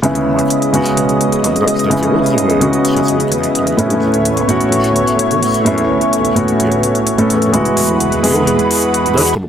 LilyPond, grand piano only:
\new Staff \with { instrumentName = "Grand piano" } { \time 4/4 \key cis \minor \tempo 4 = 128 <cis gis b cis' e'>4. <cis gis b cis' fis'>2~ <cis gis b cis' fis'>8 | <cis gis b cis' e'>4. <cis gis b cis' fis'>2~ <cis gis b cis' fis'>8 | <a, a b cis' e'>4. <a, a b cis' fis'>2~ <a, a b cis' fis'>8 | <a, a b cis' e'>4. <a, a b cis' fis'>4.~ <a, a b cis' fis'>16 <a, a b cis' a'>8. |
<gis b e' fis'>4. <gis b e' gis'>2~ <gis b e' gis'>8 | }